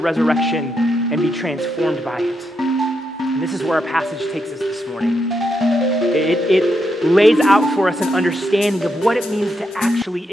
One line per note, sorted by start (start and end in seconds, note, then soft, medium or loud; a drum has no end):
0.00 0.17 G4 medium
0.16 0.57 A#3 medium
0.36 0.97 G5 medium
0.77 1.17 A#3 medium
1.17 1.58 F4 medium
1.58 2.19 C5 medium
1.78 2.17 F4 medium
2.18 2.59 F4 medium
2.59 2.99 C4 medium
2.79 3.40 A5 medium
3.19 3.60 C4 medium
3.60 4.00 G4 medium
4.00 4.60 D5 medium
4.20 4.59 G4 medium
4.61 5.01 G4 medium
5.01 5.41 A#3 medium
5.31 5.49 F5 medium
5.41 5.59 G5 medium
5.51 5.70 F5 medium
5.60 6.01 A#3 medium
5.60 5.79 D#5 medium
5.71 5.90 D5 medium
5.81 6.00 C5 medium
5.91 6.10 D#5 medium
6.01 6.41 F4 medium
6.01 6.20 D5 medium
6.11 6.30 C5 medium
6.22 6.40 A#4 medium
6.31 6.50 C5 medium
6.42 6.60 A#4 medium
6.51 6.70 A4 medium
6.61 7.00 F4 medium
6.61 6.80 G4 medium
6.72 6.90 A4 medium
6.81 7.00 A#4 medium
6.91 7.10 A4 medium
7.01 7.11 F4 medium
7.01 7.20 G4 medium
7.12 7.30 F4 medium
7.21 7.40 D#4 medium
7.32 7.50 D4 medium
7.42 7.82 C4 medium
7.42 shaker medium
7.62 8.22 A5 medium
7.62 shaker soft
8.02 8.42 C4 medium
8.02 shaker medium
8.32 shaker soft
8.42 8.82 G4 medium
8.62 shaker medium
8.81 9.41 D5 medium
9.02 9.40 G4 medium
9.02 shaker soft
9.22 shaker medium
9.41 9.81 G4 medium
9.72 shaker soft
9.81 10.02 A#3 medium
9.81 shaker medium